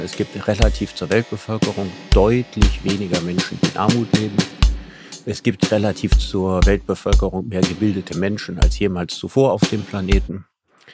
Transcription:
0.13 ride medium
0.62 kick loud
0.62 ride medium
1.11 ride medium
1.62 snare loud
1.62 ride medium
2.12 kick medium
2.12 ride medium
2.62 kick loud
2.62 snare medium
2.88 snare medium
3.13 snare medium
3.38 snare medium
3.63 snare medium
3.88 snare medium
4.13 snare loud
4.38 snare medium
4.62 kick medium
4.62 closed hi-hat medium
5.12 closed hi-hat medium
5.63 snare loud
5.63 closed hi-hat medium
6.12 kick medium
6.12 closed hi-hat medium
6.62 kick medium
6.62 closed hi-hat medium
7.13 kick medium
7.13 closed hi-hat medium
7.63 snare medium
7.63 closed hi-hat medium
8.12 closed hi-hat medium
8.62 kick medium
8.62 closed hi-hat medium
9.12 closed hi-hat medium
9.62 snare medium
9.62 closed hi-hat medium
10.12 kick medium
10.12 closed hi-hat soft

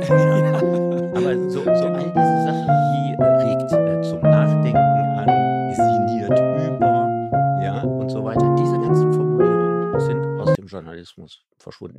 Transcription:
0.09 0.49 D#3 soft
0.09 2.12 C4 soft
0.09 1.65 C5 medium
0.61 1.02 F3 soft
1.12 1.53 F#3 soft
1.65 2.06 F3 soft
1.65 2.17 D#5 medium
2.15 2.56 E3 medium
2.15 4.18 A#3 soft
2.15 2.67 G5 medium
2.67 3.08 D3 soft
2.67 3.19 F5 medium
3.19 3.60 C3 soft
3.19 3.71 E5 medium
3.71 4.12 E3 soft
3.71 4.16 D5 medium
4.22 4.64 D#3 soft
4.22 8.32 A3 soft
4.22 4.75 D#5 medium
4.74 5.15 C#3 soft
4.74 5.26 F5 medium
5.26 5.67 C3 soft
5.26 5.78 F#5 medium
5.77 6.18 A#2 soft
5.77 6.29 F5 medium
6.29 6.70 C3 soft
6.29 6.74 D#5 medium
6.79 7.21 A#2 soft
6.79 7.25 F5 medium
7.32 7.74 C#3 soft
7.32 7.77 F5 medium
7.83 8.25 C3 soft
8.35 8.77 C#3 soft
8.35 10.41 A#3 soft
8.35 8.88 F4 medium
8.87 9.29 D#3 soft
8.87 9.41 F#4 medium
9.38 9.81 F3 soft
9.38 9.92 G#4 medium
9.93 10.35 C#3 soft
9.93 10.38 A#4 medium
10.44 10.55 D#3 soft
10.44 10.55 C4 soft
10.44 10.55 C5 medium

